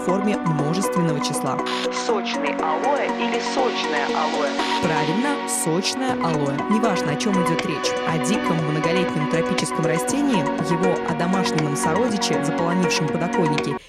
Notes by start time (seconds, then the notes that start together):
Already playing: B2 F#3 B3 D4 F#4 B4, riser
0.09 B3 B5, closed hi-hat
0.21 B5
0.33 D4 B4, closed hi-hat
0.46 B5, closed hi-hat
0.59 F#4 B4, closed hi-hat
0.83 B4 B5, closed hi-hat
0.96 B5, closed hi-hat
1.08 B3 B4, closed hi-hat
1.21 B5
1.33 B4, closed hi-hat
1.46 closed hi-hat
1.59 F#4 B5, closed hi-hat
1.71 B5
1.84 B4, closed hi-hat
1.96 B5, closed hi-hat
2.09 A#3 A#4, closed hi-hat
2.30 C#4 A#5
2.34 C#4, closed hi-hat
2.46 A#5, closed hi-hat
2.53 A#4
2.58 F#4 A#4, closed hi-hat
2.71 A#5
2.83 A#4, closed hi-hat
2.96 closed hi-hat
3.08 A#3 A#5, closed hi-hat
3.21 A#5
3.33 A#4, closed hi-hat
3.46 A#5, closed hi-hat
3.58 F#4 A#4, closed hi-hat
3.83 A#4 A#5, closed hi-hat
3.96 A#5, closed hi-hat
4.08 A#3 A#4, closed hi-hat
4.21 A#5
4.33 C#4 A#4, closed hi-hat
4.47 closed hi-hat
4.59 F#4 A#5, closed hi-hat
4.71 A#5
4.83 A#4, closed hi-hat
4.96 A#5, closed hi-hat
5.84 high tom
5.97 mid tom
6.09 B3 B4, kick, closed hi-hat, impact
6.21 B5
6.34 B1 D4 B4, closed hi-hat
6.46 C#5, closed hi-hat
6.58 F#4 B5, kick, closed hi-hat
6.71 B5
6.83 B1 B4 D5, closed hi-hat
6.95 B1 B5, closed hi-hat
7.08 B3 B4, kick, closed hi-hat
7.33 B1 B4 B5, closed hi-hat
7.46 B5, closed hi-hat
7.59 F#4 B4, finger snap, kick, closed hi-hat
7.71 B5
7.83 F#1 B4, closed hi-hat
7.97 closed hi-hat
8.08 B3 B5, kick, closed hi-hat
8.21 B5
8.34 B1 D4 B4, closed hi-hat
8.46 B5, closed hi-hat
8.58 F#4 B4, kick, closed hi-hat
8.83 B1 B4 B5, closed hi-hat
8.96 B1 B5, closed hi-hat
9.08 B3 B4, kick, closed hi-hat
9.21 B5
9.33 B1 B4, closed hi-hat
9.46 closed hi-hat
9.58 F#4 B5, finger snap, kick, closed hi-hat
9.71 B5
9.83 F#1 B4, closed hi-hat
9.96 B5, closed hi-hat
10.09 F#3 A#3 A#4, kick, closed hi-hat
10.21 A#4
10.26 C#4
10.33 F#1 C#4 A#5, closed hi-hat
10.46 A#5, closed hi-hat
10.58 F#4 A#4, kick, closed hi-hat
10.71 A#5
10.83 F#1 A#4, closed hi-hat
10.96 F#1, closed hi-hat
11.08 A#3 A#5, kick, closed hi-hat
11.21 A#5
11.33 F#1 A#4, closed hi-hat
11.46 A#5, closed hi-hat
11.58 F#4 A#4, finger snap, kick, closed hi-hat
11.83 F#2 A#4 A#5, closed hi-hat
11.96 A#5, closed hi-hat
12.08 A#3 A#4, kick, closed hi-hat
12.21 A#5
12.33 F#1 C#4 A#4, closed hi-hat
12.45 closed hi-hat
12.58 F#4 A#5, kick, closed hi-hat
12.71 A#5
12.83 F#1 A#4, closed hi-hat
12.96 F#1 A#5, closed hi-hat
13.08 A#3 A#4, kick, closed hi-hat
13.33 F#1 A#4 A#5, closed hi-hat
13.46 A#5, closed hi-hat
13.58 F#4 A#4, finger snap, kick, closed hi-hat
13.71 A#5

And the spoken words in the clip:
форме множественного числа сочный алоэ или сочное алоэ? Правильно, сочное алоэ. Неважно, о чем идет речь. О диком многолетнем тропическом растении, его одомашненном сородиче, заполонившем подоконники,